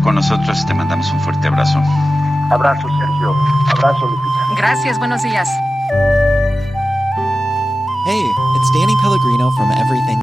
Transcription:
0.00 0.71 D2 medium
0.00 0.29 D3 soft
0.00 0.71 F#3 soft
0.20 0.64 G5 medium
0.24 0.71 A2 soft
0.63 1.50 A5 medium
0.67 3.35 G2 soft
1.08 2.86 D3 soft
1.51 3.38 B3 soft
1.51 1.89 G5 medium
1.88 1.97 B5 medium
1.96 4.64 D4 soft
1.96 2.86 A5 medium
2.84 3.35 D3 soft
2.84 3.30 B5 medium
3.29 5.95 C3 soft
3.29 3.73 C6 medium
3.71 4.18 C6 medium
3.71 3.77 D6 medium
4.17 4.20 B5 medium
4.17 4.62 C6 medium
4.62 7.22 C4 soft
4.62 7.44 D4 soft
4.62 4.91 A5 medium
4.66 7.02 G4 soft
4.89 5.17 A5 medium
4.89 4.94 B5 medium
5.15 5.21 G5 medium
5.20 5.49 A5 medium
5.47 5.91 G5 medium
5.89 8.40 G2 medium
5.89 6.47 D5 medium
6.75 7.14 G5 medium
7.12 8.43 B3 soft
7.12 7.89 A5 medium
7.16 10.21 A3 soft
7.16 9.53 G4 soft
7.88 7.96 C6 medium
7.94 8.38 B5 medium
8.37 10.21 C3 medium
8.37 9.58 C6 loud
9.56 10.21 C4 soft
9.56 10.21 D4 soft
9.56 10.21 E4 soft
9.56 10.21 A5 medium

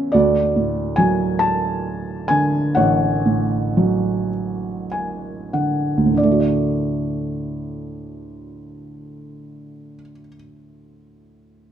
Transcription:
0.00 0.10 E2 medium
0.00 0.16 E3 soft
0.00 0.13 C#4 medium
0.00 0.11 E4 soft
0.00 0.16 C#5 medium
0.00 0.16 E5 medium
0.12 2.73 D2 medium
0.12 1.37 F#4 medium
0.12 0.93 D5 medium
0.56 2.26 A2 soft
0.96 2.72 F#3 medium
0.96 1.41 G#5 medium
1.39 2.32 A5 medium
2.28 4.29 D3 medium
2.28 2.77 G#5 loud
2.75 6.14 A1 medium
2.75 4.88 C#5 medium
2.75 4.87 F#5 medium
3.26 5.50 A2 soft
3.77 6.14 F#3 medium
4.92 5.49 G#5 medium
5.53 6.13 D3 soft
5.53 6.14 F#5 medium
5.97 9.93 D2 soft
6.06 10.01 A2 soft
6.14 10.10 D3 soft
6.14 6.39 D5 medium
6.23 10.19 A3 soft
6.31 10.27 F#4 soft
6.40 10.36 D5 soft

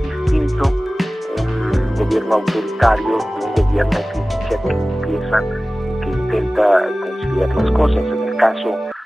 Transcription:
0.00 0.23 D2 loud
0.00 1.67 F#3 medium
0.00 1.68 C4 medium
0.00 1.69 D4 medium
0.00 1.70 E4 medium
0.00 1.70 A4 medium
0.00 4.62 A4 medium
0.00 1.70 F#5 medium
0.00 4.62 C6 medium
0.00 1.69 D6 medium
0.13 0.88 F#4 medium
0.27 0.59 A1 medium
0.27 kick medium
0.27 shaker medium
0.48 shaker soft
0.64 kick medium
0.64 closed hi-hat medium
0.64 shaker soft
0.86 0.93 G4 medium
0.99 1.55 A4 loud
0.99 finger snap medium
0.99 snare loud
0.99 shaker medium
1.21 shaker soft
1.37 1.69 A#1 medium
1.37 closed hi-hat medium
1.37 shaker soft
1.59 1.68 F#4 medium
1.68 4.61 G3 medium
1.68 1.74 A4 medium
1.72 2.06 A1 loud
1.72 4.62 B3 medium
1.72 4.62 C4 medium
1.72 4.63 E4 medium
1.72 4.63 G4 medium
1.72 3.90 G4 medium
1.72 4.63 B5 medium
1.72 kick loud
1.72 shaker medium
1.77 4.64 A4 medium
1.96 shaker soft
2.11 closed hi-hat medium
2.11 shaker medium
2.32 shaker soft
2.47 finger snap medium
2.47 snare loud
2.47 shaker medium
2.68 shaker soft
2.82 3.03 B5 medium
2.82 kick medium
2.82 closed hi-hat medium
2.82 shaker soft
3.05 3.19 A5 medium
3.19 3.39 G5 medium
3.19 shaker medium
3.41 3.75 F#5 medium
3.41 shaker medium
3.56 3.89 G1 medium
3.56 kick loud
3.56 closed hi-hat medium
3.56 shaker soft
3.77 3.91 E5 medium
3.92 4.27 D5 medium
3.92 finger snap medium
3.92 snare loud
3.92 shaker medium
4.14 4.30 A1 medium
4.14 shaker soft
4.30 4.62 F1 medium
4.30 4.64 E5 medium
4.30 closed hi-hat medium
4.30 shaker soft
4.51 shaker soft
4.64 6.08 E1 medium
4.64 7.53 G3 medium
4.64 7.56 G3 medium
4.64 7.54 B3 medium
4.64 7.55 D4 medium
4.64 5.42 B4 medium
4.64 7.56 F#5 medium
4.64 8.92 A5 medium
4.64 8.92 D6 medium
4.68 7.56 A4 medium
4.68 7.56 F#5 medium
5.40 6.15 A4 medium
6.13 6.45 B1 medium
6.13 6.88 F#4 medium
6.87 7.62 G4 medium
7.22 7.54 C2 medium
7.57 7.91 B1 loud
7.57 8.92 A3 medium
7.57 8.92 B3 medium
7.57 8.92 D4 medium
7.57 7.93 A4 medium
7.57 8.92 B4 medium
7.57 8.92 F#5 medium
7.61 8.92 F#4 medium
7.61 8.92 A4 medium
7.97 8.30 B4 medium
8.33 8.92 D5 medium

